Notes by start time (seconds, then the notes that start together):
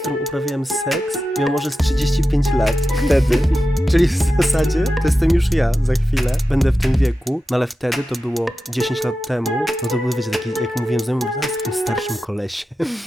0.04 A4, closed hi-hat
0.26 closed hi-hat
0.48 closed hi-hat
0.70 G#4, closed hi-hat
0.92 A4, clap, closed hi-hat
1.14 F#4, closed hi-hat
1.36 G#4, closed hi-hat
1.47 cross-stick
1.58 closed hi-hat, open hi-hat
1.65 closed hi-hat
1.72 closed hi-hat
1.80 F#1 A4, kick, closed hi-hat
2.01 closed hi-hat
2.23 closed hi-hat
2.45 G#4, closed hi-hat
2.67 A4, clap, closed hi-hat
2.73 closed hi-hat
2.78 closed hi-hat
2.84 closed hi-hat
2.89 B4, closed hi-hat
3.11 F#1, kick, closed hi-hat
3.33 A4, clap, closed hi-hat
3.44 F#1, kick
3.55 A4, closed hi-hat
3.77 F#2, closed hi-hat
3.88 F#1, kick
3.99 closed hi-hat
4.09 F#2
4.20 F#1 G#4, kick, closed hi-hat
4.42 A4, clap, closed hi-hat
4.48 closed hi-hat
4.53 closed hi-hat
4.59 closed hi-hat
4.64 G#1 F#4, closed hi-hat
4.86 G#4, closed hi-hat
4.97 cross-stick
5.08 F#1, kick, open hi-hat
5.30 D1, kick, closed hi-hat
5.52 closed hi-hat
5.74 closed hi-hat
5.95 closed hi-hat
6.18 clap, closed hi-hat
6.23 closed hi-hat
6.28 closed hi-hat
6.34 closed hi-hat
6.39 closed hi-hat
6.61 D1, kick, closed hi-hat
6.83 clap, closed hi-hat
6.94 A1, kick
7.05 closed hi-hat
7.27 closed hi-hat
7.49 closed hi-hat
7.71 closed hi-hat
7.93 clap, closed hi-hat
8.15 closed hi-hat
8.37 closed hi-hat
8.47 cross-stick
8.58 closed hi-hat, open hi-hat
8.66 closed hi-hat
8.73 closed hi-hat
8.80 A4, closed hi-hat
9.02 closed hi-hat
9.24 closed hi-hat
9.46 G#4, closed hi-hat
9.68 A4, clap, closed hi-hat
9.73 closed hi-hat
9.79 closed hi-hat
9.84 closed hi-hat
9.90 B4, closed hi-hat
10.12 closed hi-hat
10.33 A4, clap, closed hi-hat
10.55 A4, closed hi-hat
10.77 closed hi-hat
10.99 closed hi-hat
11.21 G#4, closed hi-hat
11.43 A4, clap, closed hi-hat
11.49 closed hi-hat
11.54 closed hi-hat
11.60 closed hi-hat
11.65 F#4, closed hi-hat
11.87 G#4, closed hi-hat
11.98 cross-stick
12.09 open hi-hat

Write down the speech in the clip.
którym uprawiałem seks, miał może z 35 lat wtedy. Czyli w zasadzie to jestem już ja za chwilę, będę w tym wieku, no ale wtedy to było 10 lat temu, no to były, wiecie, taki, jak mówiłem znajomym, mówię, a z takim starszym kolesiem.